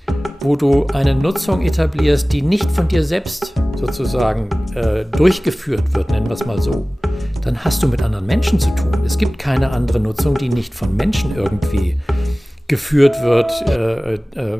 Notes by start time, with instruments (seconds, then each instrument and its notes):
0.08 tine electric piano E3 G#3 C#4 G#4, kick, cross-stick, low bongo, shaker
0.25 cross-stick, shaker
0.40 high bongo, shaker
0.72 sub bass G#1, low conga, shaker
0.89 cross-stick, shaker
1.04 tine electric piano E3 G#3 C#4 G#4, kick, low conga, shaker
1.21 low bongo
1.35 cross-stick, shaker
1.52 sub bass C#2, tine electric piano E3 G#3 C#4 G#4, kick, low bongo, shaker
1.67 high bongo, shaker
1.98 sub bass B1, tine electric piano E3 G#3 C#4 G#4, kick, cross-stick, high bongo, shaker
2.15 shaker
2.30 kick, low conga, shaker
2.61 sub bass C#2, tine electric piano E3 G#3 C#4 G#4, cross-stick, low bongo, shaker
2.78 cross-stick, shaker
2.93 kick, high bongo, shaker
3.25 low conga, shaker
3.42 cross-stick, high bongo, shaker
3.56 sub bass F#1, tine electric piano F#3 A3 C#4 G#4, kick, low conga, shaker
3.73 low bongo
3.88 cross-stick, low bongo, shaker
4.04 sub bass F#1, tine electric piano F#3 A3 C#4 G#4, low bongo, shaker
4.20 high bongo, shaker
4.51 sub bass E1, tine electric piano F#3 A3 C#4 G#4, kick, cross-stick, shaker
4.67 shaker
4.83 kick, low conga, shaker
5.13 tine electric piano F#3 A3 C#4 G#4, kick, cross-stick, low bongo, shaker
5.30 cross-stick, shaker
5.46 high bongo, shaker
5.78 sub bass C#2, low conga, shaker
5.94 cross-stick, shaker
6.09 tine electric piano F#3 A3 C#4 G#4, kick, low conga, shaker
6.26 low bongo
6.41 cross-stick, low bongo, shaker
6.57 sub bass F#1, tine electric piano F#3 A3 C#4 G#4, kick, low bongo, shaker
6.72 high bongo, shaker
7.04 sub bass G#1, tine electric piano F#3 A3 C#4 G#4, kick, cross-stick, shaker
7.20 shaker
7.36 low conga, shaker
7.66 sub bass A1, tine electric piano F#3 A3 C#4 G#4, cross-stick, low bongo, shaker
7.83 cross-stick, shaker
7.98 kick, high bongo, shaker
8.30 sub bass C#2, tine electric piano E3 G#3 C#4 G#4, low conga, shaker
8.47 cross-stick, shaker
8.62 tine electric piano E3 G#3 C#4 G#4, kick, low conga, shaker
8.78 low bongo
8.93 cross-stick, low bongo, shaker
9.10 tine electric piano E3 G#3 C#4 G#4, low bongo, shaker
9.25 high bongo, shaker
9.56 sub bass G#1, tine electric piano E3 G#3 C#4 G#4, kick, cross-stick, shaker
9.73 shaker
9.88 kick, low conga, shaker
10.19 tine electric piano E3 G#3 C#4 G#4, kick, cross-stick, low bongo, shaker
10.36 cross-stick, shaker
10.51 high bongo, shaker
10.83 sub bass G#1, low conga, shaker
10.99 cross-stick, shaker
11.14 tine electric piano E3 G#3 C#4 G#4, kick, low conga, shaker
11.31 low bongo
11.46 cross-stick, low bongo, shaker
11.62 sub bass C#2, tine electric piano E3 G#3 C#4 G#4, kick, low bongo, shaker
11.77 high bongo, shaker
12.09 sub bass B1, tine electric piano E3 G#3 C#4 G#4, kick, cross-stick, shaker
12.25 shaker
13.05 soft synth lead E5
13.67 sub bass F#1, tine electric piano F#3 A3 C#4 G#4, soft synth lead C#5, kick, crash, low conga, shaker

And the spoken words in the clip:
wo du eine Nutzung etablierst, die nicht von dir selbst sozusagen äh, durchgeführt wird, nennen wir es mal so, dann hast du mit anderen Menschen zu tun. Es gibt keine andere Nutzung, die nicht von Menschen irgendwie geführt wird, äh, äh, äh,